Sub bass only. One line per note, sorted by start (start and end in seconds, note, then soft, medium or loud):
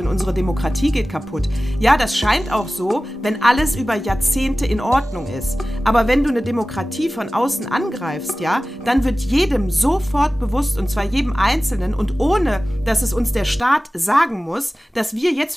0.04 0.85 G1 loud
0.88 1.03 G1 loud
1.38 1.90 G1 loud
1.89 2.04 D1 medium
3.58 3.72 D#1 medium
4.08 4.60 D#1 loud
4.59 4.74 A#1 medium
5.43 6.24 D#1 loud
8.97 13.60 G1 medium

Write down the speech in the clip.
und unsere Demokratie geht kaputt. Ja, das scheint auch so, wenn alles über Jahrzehnte in Ordnung ist. Aber wenn du eine Demokratie von außen angreifst, ja, dann wird jedem sofort bewusst und zwar jedem Einzelnen und ohne, dass es uns der Staat sagen muss, dass wir jetzt